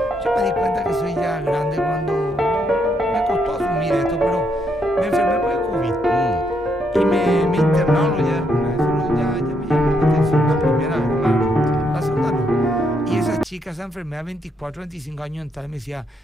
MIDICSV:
0, 0, Header, 1, 2, 480
1, 0, Start_track
1, 0, Tempo, 609137
1, 2598, Time_signature, 12, 3, 24, 8
1, 5484, Tempo, 614754
1, 10538, End_track
2, 0, Start_track
2, 0, Title_t, "Grand piano"
2, 0, Program_c, 0, 0
2, 0, Note_on_c, 0, 72, 72
2, 0, Note_on_c, 0, 74, 60
2, 79, Note_off_c, 0, 74, 0
2, 84, Note_on_c, 0, 76, 61
2, 111, Note_off_c, 0, 72, 0
2, 200, Note_off_c, 0, 76, 0
2, 201, Note_on_c, 0, 70, 81
2, 202, Note_on_c, 0, 77, 67
2, 318, Note_off_c, 0, 77, 0
2, 324, Note_on_c, 0, 79, 60
2, 350, Note_off_c, 0, 70, 0
2, 439, Note_off_c, 0, 79, 0
2, 442, Note_on_c, 0, 69, 78
2, 442, Note_on_c, 0, 77, 62
2, 590, Note_off_c, 0, 69, 0
2, 590, Note_off_c, 0, 77, 0
2, 676, Note_on_c, 0, 67, 69
2, 677, Note_on_c, 0, 76, 65
2, 826, Note_off_c, 0, 67, 0
2, 826, Note_off_c, 0, 76, 0
2, 916, Note_on_c, 0, 74, 57
2, 918, Note_on_c, 0, 65, 66
2, 1066, Note_off_c, 0, 74, 0
2, 1067, Note_off_c, 0, 65, 0
2, 1157, Note_on_c, 0, 69, 78
2, 1158, Note_on_c, 0, 73, 61
2, 1306, Note_off_c, 0, 69, 0
2, 1400, Note_on_c, 0, 65, 79
2, 1548, Note_off_c, 0, 65, 0
2, 1636, Note_on_c, 0, 67, 78
2, 1785, Note_off_c, 0, 67, 0
2, 1856, Note_off_c, 0, 73, 0
2, 1880, Note_on_c, 0, 76, 70
2, 1881, Note_on_c, 0, 69, 93
2, 1996, Note_off_c, 0, 76, 0
2, 2005, Note_on_c, 0, 74, 59
2, 2029, Note_off_c, 0, 69, 0
2, 2118, Note_on_c, 0, 70, 81
2, 2119, Note_off_c, 0, 74, 0
2, 2121, Note_on_c, 0, 73, 67
2, 2236, Note_off_c, 0, 73, 0
2, 2239, Note_on_c, 0, 74, 63
2, 2267, Note_off_c, 0, 70, 0
2, 2355, Note_off_c, 0, 74, 0
2, 2361, Note_on_c, 0, 69, 82
2, 2362, Note_on_c, 0, 76, 68
2, 2475, Note_on_c, 0, 77, 71
2, 2476, Note_off_c, 0, 76, 0
2, 2509, Note_off_c, 0, 69, 0
2, 2593, Note_off_c, 0, 77, 0
2, 2595, Note_on_c, 0, 76, 66
2, 2597, Note_on_c, 0, 67, 72
2, 2746, Note_off_c, 0, 67, 0
2, 2837, Note_on_c, 0, 65, 78
2, 2946, Note_off_c, 0, 76, 0
2, 2958, Note_on_c, 0, 74, 62
2, 2986, Note_off_c, 0, 65, 0
2, 3074, Note_off_c, 0, 74, 0
2, 3075, Note_on_c, 0, 64, 80
2, 3075, Note_on_c, 0, 73, 66
2, 3193, Note_off_c, 0, 73, 0
2, 3195, Note_on_c, 0, 76, 65
2, 3225, Note_off_c, 0, 64, 0
2, 3313, Note_off_c, 0, 76, 0
2, 3317, Note_on_c, 0, 73, 67
2, 3319, Note_on_c, 0, 69, 83
2, 3668, Note_off_c, 0, 73, 0
2, 3680, Note_on_c, 0, 74, 66
2, 3785, Note_off_c, 0, 69, 0
2, 3796, Note_off_c, 0, 74, 0
2, 3799, Note_on_c, 0, 67, 79
2, 3800, Note_on_c, 0, 76, 59
2, 3916, Note_off_c, 0, 76, 0
2, 3918, Note_on_c, 0, 73, 70
2, 3947, Note_off_c, 0, 67, 0
2, 4035, Note_off_c, 0, 73, 0
2, 4038, Note_on_c, 0, 74, 67
2, 4040, Note_on_c, 0, 65, 90
2, 4154, Note_off_c, 0, 74, 0
2, 4155, Note_on_c, 0, 72, 63
2, 4273, Note_off_c, 0, 72, 0
2, 4275, Note_on_c, 0, 70, 66
2, 4393, Note_off_c, 0, 70, 0
2, 4398, Note_on_c, 0, 69, 53
2, 4504, Note_off_c, 0, 65, 0
2, 4515, Note_off_c, 0, 69, 0
2, 4517, Note_on_c, 0, 64, 69
2, 4517, Note_on_c, 0, 72, 60
2, 4634, Note_off_c, 0, 72, 0
2, 4638, Note_on_c, 0, 70, 60
2, 4666, Note_off_c, 0, 64, 0
2, 4755, Note_off_c, 0, 70, 0
2, 4758, Note_on_c, 0, 69, 67
2, 4760, Note_on_c, 0, 65, 89
2, 5109, Note_off_c, 0, 69, 0
2, 5122, Note_on_c, 0, 70, 63
2, 5238, Note_off_c, 0, 70, 0
2, 5245, Note_on_c, 0, 72, 62
2, 5360, Note_off_c, 0, 72, 0
2, 5361, Note_on_c, 0, 74, 63
2, 5461, Note_off_c, 0, 65, 0
2, 5478, Note_off_c, 0, 74, 0
2, 5480, Note_on_c, 0, 55, 85
2, 5480, Note_on_c, 0, 62, 70
2, 5481, Note_on_c, 0, 70, 75
2, 5597, Note_off_c, 0, 62, 0
2, 5603, Note_on_c, 0, 65, 70
2, 5628, Note_off_c, 0, 55, 0
2, 5718, Note_off_c, 0, 65, 0
2, 5720, Note_on_c, 0, 53, 78
2, 5722, Note_on_c, 0, 67, 76
2, 5837, Note_off_c, 0, 67, 0
2, 5839, Note_on_c, 0, 69, 70
2, 5869, Note_off_c, 0, 53, 0
2, 5954, Note_off_c, 0, 70, 0
2, 5956, Note_off_c, 0, 69, 0
2, 5963, Note_on_c, 0, 51, 81
2, 5966, Note_on_c, 0, 70, 78
2, 6079, Note_off_c, 0, 70, 0
2, 6086, Note_on_c, 0, 72, 68
2, 6110, Note_off_c, 0, 51, 0
2, 6199, Note_off_c, 0, 72, 0
2, 6201, Note_on_c, 0, 70, 78
2, 6201, Note_on_c, 0, 74, 69
2, 6202, Note_on_c, 0, 50, 86
2, 6349, Note_off_c, 0, 70, 0
2, 6350, Note_off_c, 0, 50, 0
2, 6442, Note_on_c, 0, 48, 83
2, 6442, Note_on_c, 0, 69, 67
2, 6590, Note_off_c, 0, 48, 0
2, 6590, Note_off_c, 0, 69, 0
2, 6678, Note_on_c, 0, 67, 64
2, 6681, Note_on_c, 0, 46, 81
2, 6826, Note_off_c, 0, 67, 0
2, 6828, Note_off_c, 0, 46, 0
2, 6897, Note_off_c, 0, 74, 0
2, 6912, Note_on_c, 0, 50, 77
2, 6912, Note_on_c, 0, 66, 70
2, 6914, Note_on_c, 0, 69, 65
2, 7062, Note_off_c, 0, 50, 0
2, 7151, Note_on_c, 0, 46, 85
2, 7302, Note_off_c, 0, 46, 0
2, 7386, Note_on_c, 0, 48, 74
2, 7538, Note_off_c, 0, 48, 0
2, 7611, Note_off_c, 0, 66, 0
2, 7615, Note_off_c, 0, 69, 0
2, 7627, Note_on_c, 0, 50, 89
2, 7627, Note_on_c, 0, 69, 84
2, 7747, Note_off_c, 0, 69, 0
2, 7753, Note_on_c, 0, 67, 69
2, 7778, Note_off_c, 0, 50, 0
2, 7870, Note_off_c, 0, 67, 0
2, 7871, Note_on_c, 0, 51, 85
2, 7872, Note_on_c, 0, 66, 70
2, 7989, Note_off_c, 0, 66, 0
2, 7992, Note_on_c, 0, 67, 67
2, 8020, Note_off_c, 0, 51, 0
2, 8109, Note_off_c, 0, 67, 0
2, 8114, Note_on_c, 0, 50, 86
2, 8114, Note_on_c, 0, 69, 73
2, 8230, Note_off_c, 0, 69, 0
2, 8234, Note_on_c, 0, 70, 68
2, 8263, Note_off_c, 0, 50, 0
2, 8351, Note_off_c, 0, 70, 0
2, 8352, Note_on_c, 0, 69, 68
2, 8352, Note_on_c, 0, 72, 67
2, 8355, Note_on_c, 0, 48, 82
2, 8504, Note_off_c, 0, 48, 0
2, 8593, Note_on_c, 0, 46, 78
2, 8703, Note_off_c, 0, 69, 0
2, 8716, Note_on_c, 0, 67, 71
2, 8742, Note_off_c, 0, 46, 0
2, 8831, Note_on_c, 0, 66, 77
2, 8832, Note_off_c, 0, 67, 0
2, 8832, Note_on_c, 0, 45, 88
2, 8949, Note_off_c, 0, 66, 0
2, 8952, Note_on_c, 0, 69, 72
2, 8981, Note_off_c, 0, 45, 0
2, 9070, Note_off_c, 0, 69, 0
2, 9071, Note_on_c, 0, 66, 69
2, 9072, Note_on_c, 0, 50, 81
2, 9423, Note_off_c, 0, 66, 0
2, 9433, Note_on_c, 0, 67, 66
2, 9540, Note_off_c, 0, 50, 0
2, 9550, Note_on_c, 0, 48, 81
2, 9550, Note_on_c, 0, 69, 72
2, 9551, Note_off_c, 0, 67, 0
2, 9670, Note_off_c, 0, 69, 0
2, 9676, Note_on_c, 0, 66, 67
2, 9701, Note_off_c, 0, 48, 0
2, 9793, Note_off_c, 0, 66, 0
2, 9794, Note_on_c, 0, 46, 82
2, 9796, Note_on_c, 0, 67, 66
2, 9914, Note_off_c, 0, 67, 0
2, 9917, Note_on_c, 0, 65, 69
2, 10035, Note_off_c, 0, 65, 0
2, 10036, Note_on_c, 0, 63, 64
2, 10154, Note_off_c, 0, 63, 0
2, 10160, Note_on_c, 0, 62, 53
2, 10264, Note_off_c, 0, 46, 0
2, 10277, Note_off_c, 0, 62, 0
2, 10280, Note_on_c, 0, 65, 57
2, 10282, Note_on_c, 0, 45, 71
2, 10397, Note_off_c, 0, 65, 0
2, 10402, Note_on_c, 0, 63, 68
2, 10431, Note_off_c, 0, 45, 0
2, 10518, Note_off_c, 0, 63, 0
2, 10538, Note_off_c, 0, 72, 0
2, 10538, End_track
0, 0, End_of_file